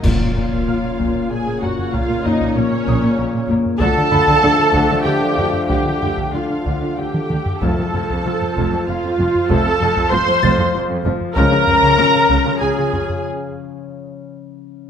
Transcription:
0.03 A#1 A#2 C#3 A#3 C#4 F4 A#4 C#5 F5, concert bass drum, taiko, crash, impact
0.20 A#2
0.35 A#1 A#2, taiko low
0.51 A#2, taiko
0.67 A#1 A#2 A#3 F6
0.82 A#2
0.99 A#1 A#2, taiko
1.15 A#2
1.30 A#1 A#2 G#4 G#5
1.46 A#2
1.61 A#1 A#2 A#3 F#4 F#5, taiko low
1.79 taiko low
1.93 A#1 A#2 F4 F5, taiko
2.09 A#2
2.24 A#1 A#2 D#4 D#5, taiko low
2.40 A#2, taiko
2.55 A#1 A#2 A#3 C#4 C#5
2.72 A#2
2.87 A#1 A#2 D#6, taiko
3.03 A#2
3.18 A#1 A#2
3.34 A#2
3.49 A#1 A#2 A#3, taiko low
3.66 taiko low
3.79 D2 D3 F3 A3 D4 F4 A4 F5 A5, taiko
3.95 D3
4.11 D2 D3 B5, taiko low
4.26 D3, taiko
4.42 D2 D3 D4
4.58 D3
4.73 D2 D3, taiko
4.90 D3
5.03 D2 D3 G4 G5
5.21 D3
5.37 D2 D3 D4, taiko low
5.53 taiko low
5.69 D2 D3 G4 G5, taiko
5.86 D3
6.01 D2 D3 G5, taiko low
6.17 D3, taiko
6.32 D2 D3 F3 A3 D4 F4 F5
6.50 D3
6.66 D2 D3, taiko
6.82 D3
6.97 D2 D3 G4 G5
7.14 D3, taiko mid
7.30 D2 D3 D4, taiko mid
7.46 taiko low
7.62 F1 F2 F3 A3 C4 F4 A4 C5 F5 A5, taiko
7.78 F2
7.94 F1 F2, taiko low
8.10 F2, taiko
8.25 F1 F2 F3
8.41 F2
8.57 F1 F2, taiko
8.73 F2
8.87 F1 F2 F4 F5
9.03 F2
9.18 F1 F2 F3, taiko low
9.35 taiko low
9.49 F1 F2 F3 A3 C4 F4 A4 A5, taiko
9.66 F2
9.81 F1 F2, taiko low
9.96 F2, taiko
10.12 F1 F2 F3 C5 C6
10.28 F2
10.43 F1 F2 C5 A6, taiko
10.59 F2
10.74 F1 F2
10.90 F2
11.05 F1 F2 F3, taiko low
11.21 taiko low
11.35 C#2 C#3 F3 G#3 C#4 F4 A#4 F5 A#5, taiko
11.52 C#3
11.67 C#2 C#3, taiko low
11.83 C#3, taiko
11.98 C#2 C#3 C#4
12.14 C#3
12.29 C#2 C#3, taiko
12.46 C#3
12.60 C#2 C#3 G#4 G#5
12.78 C#3
12.93 C#2 C#3 C#4, taiko low
13.09 taiko low

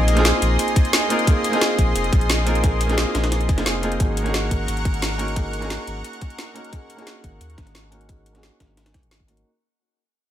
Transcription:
Already playing: A#1 A#3 C4 D#4 F4 G#4 A#4 D#5 C6
0.08 closed hi-hat
0.13 A#3 C4 D#4, snare, closed hi-hat
0.18 F4 G#4
0.25 snare, closed hi-hat
0.42 A#1, closed hi-hat
0.59 closed hi-hat
0.68 closed hi-hat
0.76 kick, closed hi-hat
0.85 closed hi-hat
0.93 snare, closed hi-hat
1.09 A#3 C4 D#4 F4 A#4, closed hi-hat
1.19 closed hi-hat
1.26 A#3 C4 D#4 F4 G#4, kick, closed hi-hat
1.44 closed hi-hat
1.50 A#3 C4 D#4, snare, closed hi-hat
1.55 F4 G#4
1.61 snare, closed hi-hat
1.78 A#1, kick, closed hi-hat
1.96 F1, closed hi-hat
2.04 closed hi-hat
2.13 A#1, kick, closed hi-hat
2.21 closed hi-hat
2.30 snare, closed hi-hat
2.38 snare
2.45 A#3 C4 D#4 F4 A#4, closed hi-hat
2.55 closed hi-hat
2.62 A#3 C4 D#4 F4 G#4, kick, closed hi-hat
2.81 closed hi-hat
2.86 A#3 C4 D#4, snare, closed hi-hat
2.91 F4 G#4
2.98 snare, closed hi-hat
3.15 A#1, snare, closed hi-hat
3.24 snare, closed hi-hat
3.32 snare, closed hi-hat
3.41 closed hi-hat
3.49 F1, kick, closed hi-hat
3.56 A#3 C4 D#4 F4 G#4, snare, closed hi-hat
3.66 F1, snare, closed hi-hat
3.81 A#3 C4 D#4 F4 G#4, closed hi-hat
3.92 closed hi-hat
3.98 G#1 A#3 C#4 D#4 F#4 G#4 A#4 F#5 C#6, kick, closed hi-hat
4.17 closed hi-hat
4.22 A#3 C#4 D#4, snare, closed hi-hat
4.28 F#4 G#4
4.34 snare, closed hi-hat
4.51 G#1, kick, closed hi-hat
4.68 G#1, closed hi-hat
4.77 closed hi-hat
4.85 kick, closed hi-hat
4.94 closed hi-hat
5.02 snare, closed hi-hat
5.11 snare
5.18 A#3 C#4 D#4 F#4 A#4, closed hi-hat
5.28 closed hi-hat
5.35 A#3 C#4 D#4 F#4 G#4, kick, closed hi-hat
5.53 closed hi-hat
5.59 A#3 C#4 D#4, snare, closed hi-hat
5.64 F#4 G#4
5.70 snare, closed hi-hat
5.87 G#1, closed hi-hat
6.04 closed hi-hat
6.13 closed hi-hat
6.21 kick, closed hi-hat
6.30 closed hi-hat
6.38 snare, closed hi-hat
6.54 A#3 C#4 D#4 F#4 A#4, closed hi-hat
6.64 closed hi-hat
6.71 A#3 C#4 D#4 F#4 G#4, kick, closed hi-hat
6.90 closed hi-hat
6.95 A#3 C#4 D#4, snare, closed hi-hat
7.00 F#4 G#4
7.07 snare, closed hi-hat
7.24 G#1, kick, closed hi-hat
7.41 D#2, closed hi-hat
7.50 closed hi-hat
7.58 G#1, kick, snare, closed hi-hat
7.67 snare, closed hi-hat
7.75 snare, closed hi-hat
7.84 snare
7.90 A#3 C#4 D#4 F#4 A#4, closed hi-hat
8.01 closed hi-hat
8.07 A#3 C#4 D#4 F#4 G#4, kick, closed hi-hat
8.26 closed hi-hat
8.31 A#3 C#4 D#4, snare, closed hi-hat
8.37 F#4 G#4
8.43 snare, closed hi-hat
8.60 G#1, kick, snare, closed hi-hat
8.77 snare, closed hi-hat
8.86 snare, closed hi-hat
8.94 C#2, kick, snare, closed hi-hat
9.03 G#1, closed hi-hat
9.11 snare, closed hi-hat
9.20 kick
9.27 A#3 C#4 D#4 F#4 A#4, closed hi-hat
9.37 closed hi-hat

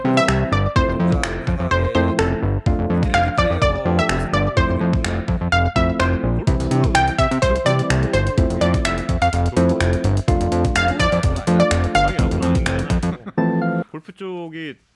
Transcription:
Already playing: C5
0.04 C3 E3 G3 C4 E4
0.17 E5
0.28 C2, finger snap
0.52 G1 D5
0.76 F1 F3 A3 C4 E4 C5, kick
0.88 F1
1.00 F2
1.12 kick
1.23 F1, finger snap
1.47 F2, kick
1.60 F2
1.71 F1 C5
1.95 F2 F3 A3 C4 E4 C5
2.19 F1 A4, finger snap
2.42 G1
2.66 F1 F3 A3 D4 F4, kick
2.79 F1
2.90 F2
3.03 kick
3.14 F1 F5, finger snap
3.38 F2 D5, kick
3.50 F2
3.62 F1 D5, kick
3.85 F2 F3 A3 D4 G4
3.99 E5
4.09 F1, finger snap
4.33 G1 D5
4.56 F1 F3 A3 C4 E4 C5, kick
4.69 F1
4.81 F2
4.93 kick
5.04 F1, finger snap
5.28 F2, kick
5.41 F2
5.52 F1 F5
5.76 F2 F3 A3 C4 E4 E5, kick
6.00 F1 C5, finger snap
6.23 A#1
6.47 C2 E3 G3 C4 E4, kick, closed hi-hat
6.60 C2, closed hi-hat
6.71 C3, closed hi-hat
6.84 kick, closed hi-hat
6.95 C2 G5, finger snap, closed hi-hat
7.08 closed hi-hat
7.18 C3 E5, kick, closed hi-hat
7.31 C3, closed hi-hat
7.42 C2 C5, kick, closed hi-hat
7.56 closed hi-hat
7.66 C3 E3 G3 C4 E4 D5, closed hi-hat
7.79 closed hi-hat
7.90 C2, finger snap, closed hi-hat
8.03 closed hi-hat
8.13 G1 C5, closed hi-hat
8.27 closed hi-hat
8.37 F1 F3 A3 C4 E4, kick, closed hi-hat
8.50 F1, closed hi-hat
8.61 F2 D5, closed hi-hat
8.74 kick, closed hi-hat
8.85 F1 E5, finger snap, closed hi-hat
8.98 closed hi-hat
9.09 F2, kick, closed hi-hat
9.22 F2 F5, closed hi-hat
9.33 F1, closed hi-hat
9.46 closed hi-hat
9.56 F2 F3 A3 C4 E4, closed hi-hat
9.69 closed hi-hat
9.80 F1, finger snap, closed hi-hat
9.93 closed hi-hat
10.04 G1, closed hi-hat
10.17 closed hi-hat
10.28 F1 F3 A3 D4 F4, kick, closed hi-hat
10.41 F1, closed hi-hat
10.52 F2, closed hi-hat
10.65 kick, closed hi-hat
10.75 F1 F5, finger snap, closed hi-hat
10.88 closed hi-hat
11.00 F2 D5, kick, closed hi-hat
11.12 F2, closed hi-hat
11.23 F1, kick, closed hi-hat
11.36 closed hi-hat
11.47 F2 F3 A3 D4 F4, closed hi-hat
11.60 D5, closed hi-hat
11.71 F1, finger snap, closed hi-hat
11.84 closed hi-hat
11.95 G1 F5, closed hi-hat
12.08 closed hi-hat
12.19 F1 E3 F3 A3 C4, kick, closed hi-hat
12.31 F1, closed hi-hat
12.42 F2, closed hi-hat
12.55 kick, closed hi-hat
12.66 F1, finger snap, closed hi-hat
12.79 closed hi-hat
12.90 F2, kick, closed hi-hat
13.03 F2, closed hi-hat
13.37 E3 F3 A3 C4 A5
13.62 F5

